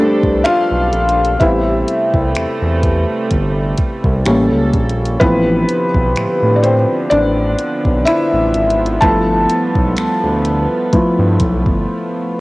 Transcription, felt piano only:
0.00 0.41 G3 soft
0.00 0.41 A3 soft
0.00 1.41 C4 medium
0.00 1.42 D4 medium
0.00 1.42 C5 medium
0.00 0.48 D5 medium
0.44 1.37 F4 medium
0.44 1.36 F5 loud
1.39 2.79 G3 medium
1.39 2.79 B3 soft
1.39 2.80 C4 medium
1.39 2.32 E4 medium
1.39 2.31 E5 medium
4.26 5.17 G3 medium
4.26 5.17 A#3 medium
4.26 5.18 C#4 medium
5.20 5.86 F3 medium
5.20 6.13 B3 medium
5.20 5.86 C4 medium
5.20 5.86 E4 medium
5.20 6.12 B4 loud
6.56 6.63 D5 medium
6.63 6.75 C4 medium
6.63 6.74 C5 medium
7.10 8.03 D4 medium
7.10 8.09 D5 medium
8.05 8.98 E4 medium
8.05 9.04 E5 medium
9.01 10.41 F3 medium
9.01 10.41 A3 soft
9.01 10.41 B3 medium
9.01 10.41 E4 medium
9.01 9.94 A4 medium
9.01 9.93 A5 loud
10.92 11.36 F3 medium
10.92 11.36 A3 soft
10.92 11.36 B3 soft
10.92 11.36 E4 medium

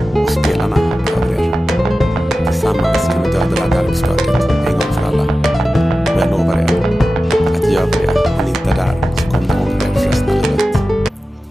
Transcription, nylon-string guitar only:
0.00 0.73 D3 medium
0.00 0.73 F4 soft
0.00 0.15 A4 medium
0.15 0.27 G#4 medium
0.27 0.36 A4 medium
0.36 0.47 C5 medium
0.47 0.76 A4 medium
0.76 1.68 E3 medium
0.76 0.99 G#4 medium
0.92 3.11 E4 soft
0.99 1.07 B4 medium
1.07 1.38 A4 medium
1.38 1.69 G#4 medium
1.69 1.84 F3 medium
1.69 1.79 B4 medium
1.79 1.89 C5 medium
1.85 2.00 G#3 medium
1.91 1.99 C5 medium
2.00 3.24 A3 medium
2.00 2.31 C5 medium
2.18 2.93 C4 soft
2.31 2.63 B4 medium
2.63 2.73 A4 medium
2.74 2.94 C5 medium
2.84 3.26 E5 medium
2.93 3.08 G#3 medium
2.93 3.25 C5 medium
3.08 3.24 F3 medium
3.24 4.50 E3 medium
3.24 3.56 B4 medium
3.41 4.49 E4 soft
3.57 3.64 C5 medium
3.64 3.71 B4 medium
3.71 3.88 C5 medium
3.88 4.18 B4 medium
4.18 4.29 C5 medium
4.28 4.38 D5 medium
4.40 4.47 D5 medium
4.49 5.73 D3 medium
4.49 4.79 D5 medium
4.67 5.12 A4 soft
4.80 5.12 C5 medium
5.13 5.74 A4 soft
5.13 5.44 C5 soft
5.44 5.54 D5 medium
5.54 5.64 E5 medium
5.65 5.74 E5 medium
5.74 6.68 E3 medium
5.74 6.07 E5 loud
6.08 6.38 D5 medium
6.39 6.71 B4 soft
6.39 8.15 E5 soft
6.68 6.84 F3 medium
6.68 6.81 A4 medium
6.81 7.00 G#3 medium
6.81 6.90 B4 medium
6.91 7.00 B4 medium
7.00 8.23 A3 medium
7.00 7.32 B4 medium
7.33 7.94 A4 medium
7.63 7.78 G#4 medium
7.79 8.26 G#4 medium
7.95 8.26 A4 medium
8.16 8.26 D5 medium
8.24 9.50 E3 medium
8.24 9.50 E5 medium
8.39 9.47 B4 soft
9.49 10.73 G3 medium
9.49 9.96 B3 soft
9.49 9.66 D4 soft
9.49 9.66 B4 soft
9.66 10.73 D4 soft
9.66 9.81 B4 soft
9.82 9.95 B4 soft
9.96 10.73 B3 medium
9.96 10.12 C#5 medium
10.13 10.28 B4 medium
10.28 10.43 G4 medium
10.43 10.58 A4 medium
10.58 10.74 G#4 medium
10.74 11.10 G3 medium
10.74 10.89 G4 medium
10.89 11.06 A4 medium
11.06 11.10 B4 medium

